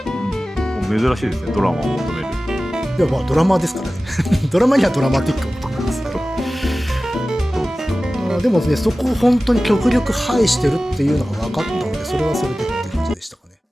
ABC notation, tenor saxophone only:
X:1
M:4/4
L:1/8
Q:"Swing" 1/4=238
K:G
V:1 name="Tenor saxophone"
z8 | z F, G, _B, =B, D F E | =F E F G F E D C | B,6 z2 |
z4 z G E D | _E2 C3 G E D | E2 C3 z c _B | B A G F E _E D C |
B, G, z6 | z3 _A =A F E ^C | D G, B, F3 z2 | z3 =F ^F A, D F |
E F G A _B ^C E ^G |]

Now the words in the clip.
うん。うん。珍しいですね。ドラマを求める。いや、まあ、ドラマですからね。ドラマにはドラマティックを求めますから。そうですか？あーでもね、そこを本当に極力排してるっていうのが分かったので、それはそれでっていう感じでしたかね。